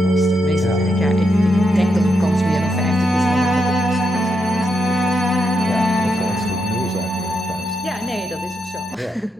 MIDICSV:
0, 0, Header, 1, 4, 480
1, 0, Start_track
1, 0, Key_signature, 3, "minor"
1, 0, Tempo, 500000
1, 8587, End_track
2, 0, Start_track
2, 0, Title_t, "Ambient pad"
2, 0, Program_c, 0, 92
2, 0, Note_on_c, 0, 69, 72
2, 754, Note_on_c, 0, 81, 80
2, 789, Note_off_c, 0, 69, 0
2, 8587, Note_off_c, 0, 81, 0
2, 8587, End_track
3, 0, Start_track
3, 0, Title_t, "Cello"
3, 0, Program_c, 1, 42
3, 768, Note_on_c, 1, 56, 89
3, 2156, Note_on_c, 1, 57, 92
3, 2170, Note_off_c, 1, 56, 0
3, 2609, Note_on_c, 1, 59, 107
3, 2623, Note_off_c, 1, 57, 0
3, 3968, Note_on_c, 1, 57, 88
3, 3983, Note_off_c, 1, 59, 0
3, 4431, Note_on_c, 1, 59, 101
3, 4446, Note_off_c, 1, 57, 0
3, 5347, Note_on_c, 1, 57, 86
3, 5362, Note_off_c, 1, 59, 0
3, 6034, Note_on_c, 1, 56, 76
3, 6048, Note_off_c, 1, 57, 0
3, 6256, Note_off_c, 1, 56, 0
3, 6271, Note_on_c, 1, 54, 78
3, 7593, Note_off_c, 1, 54, 0
3, 8550, Note_on_c, 1, 59, 103
3, 8587, Note_off_c, 1, 59, 0
3, 8587, End_track
4, 0, Start_track
4, 0, Title_t, "Synth drone"
4, 0, Program_c, 2, 95
4, 0, Note_on_c, 2, 42, 65
4, 0, Note_on_c, 2, 54, 69
4, 8587, Note_off_c, 2, 42, 0
4, 8587, Note_off_c, 2, 54, 0
4, 8587, End_track
0, 0, End_of_file